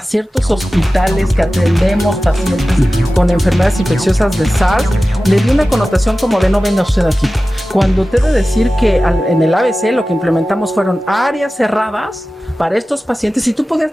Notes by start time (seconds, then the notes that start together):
0.37 F#1 F#2 A3 E4 F#4, kick, cross-stick, closed hi-hat, cabasa
0.49 F#3, closed hi-hat
0.60 F#2 C#5, closed hi-hat, open hi-hat, cabasa
0.73 F#1 F#2 A5, cross-stick, snare, closed hi-hat, cabasa
0.83 F#3, kick, snare, clap, closed hi-hat, cabasa
0.96 F#3, closed hi-hat, cabasa
1.07 F#1 E3, cross-stick, snare, closed hi-hat, open hi-hat, cabasa
1.15 F#2 F#5, cabasa
1.30 F#2, kick, closed hi-hat, cabasa
1.42 F#3, cross-stick, closed hi-hat
1.53 F#2, closed hi-hat, open hi-hat, cabasa
1.66 F#3, cross-stick, snare, closed hi-hat, cabasa
1.76 F#3, kick, cross-stick, snare, clap, closed hi-hat, cabasa
1.89 F#1 F#3, closed hi-hat, cabasa
2.00 F#2 F#4, closed hi-hat, open hi-hat, cabasa
2.11 F#3, cross-stick, closed hi-hat, cabasa
2.23 F#1 A3, kick, closed hi-hat, open hi-hat, cabasa
2.35 F#3, clap, closed hi-hat
2.46 F#2 C#4, cross-stick, open hi-hat, cabasa
2.59 F#1 C#3 C#4, snare, closed hi-hat, cabasa
2.69 F#3, kick, snare, clap, closed hi-hat, cabasa
2.82 F#3, cross-stick, closed hi-hat, cabasa
2.93 F#1 B2 E4, closed hi-hat, open hi-hat, cabasa
3.05 F#3, closed hi-hat, cabasa
3.16 F#3, kick, cross-stick, closed hi-hat, cabasa
3.28 F#3, closed hi-hat
3.39 F#2, kick, closed hi-hat, open hi-hat, cabasa
3.51 C#3, cross-stick, snare, closed hi-hat, cabasa
3.63 F#2, kick, snare, clap, closed hi-hat, cabasa
3.75 F#1 F#3, closed hi-hat, cabasa
3.86 B2, cross-stick, closed hi-hat, open hi-hat, cabasa
3.98 F#3, closed hi-hat, cabasa
4.09 A1 A2 G3 A4 C5, kick, closed hi-hat, cabasa
4.22 A3, cross-stick, closed hi-hat
4.32 A2, closed hi-hat, open hi-hat, cabasa
4.45 A1 A2, snare, closed hi-hat, cabasa
4.55 A3 E5, kick, cross-stick, snare, clap, closed hi-hat, cabasa
4.68 A3 C6, closed hi-hat, cabasa
4.79 A1 G3, cross-stick, snare, closed hi-hat, open hi-hat, cabasa
4.91 A2, cross-stick, cabasa
5.02 A2, kick, closed hi-hat, cabasa
5.15 A3, closed hi-hat
5.25 A2, cross-stick, closed hi-hat, open hi-hat, cabasa
5.37 A3, cross-stick, snare, cabasa
5.49 A3, kick, snare, clap, closed hi-hat, cabasa
5.61 A1 A3, cross-stick, closed hi-hat, cabasa
5.72 A2, snare, closed hi-hat, open hi-hat, cabasa
5.84 A3, cross-stick, closed hi-hat, cabasa
5.95 kick, cross-stick, closed hi-hat, cabasa
6.08 clap, closed hi-hat, cabasa
6.18 open hi-hat, cabasa
6.31 cross-stick, snare, closed hi-hat, cabasa
6.42 kick, clap, closed hi-hat, cabasa
6.54 closed hi-hat, cabasa
6.65 open hi-hat, cabasa
6.77 closed hi-hat, cabasa
6.88 kick, closed hi-hat, cabasa
7.01 cross-stick, closed hi-hat
7.11 kick, open hi-hat, cabasa
7.24 cross-stick, snare, closed hi-hat, cabasa
7.35 kick, cross-stick, clap, closed hi-hat, cabasa
7.47 closed hi-hat, cabasa
7.58 open hi-hat, cabasa
7.70 cross-stick, closed hi-hat, cabasa
7.81 F#1 F#2 F#4 E5 A5, kick, snare
7.89 C#5
7.96 F#5
8.03 A5
8.17 F#1 F#2, kick, crash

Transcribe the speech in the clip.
ciertos hospitales que atendemos pacientes con enfermedades infecciosas de SARS, le dio una connotación como de no venga usted aquí. Cuando te de decir que en el ABC lo que implementamos fueron áreas cerradas para estos pacientes y tú podías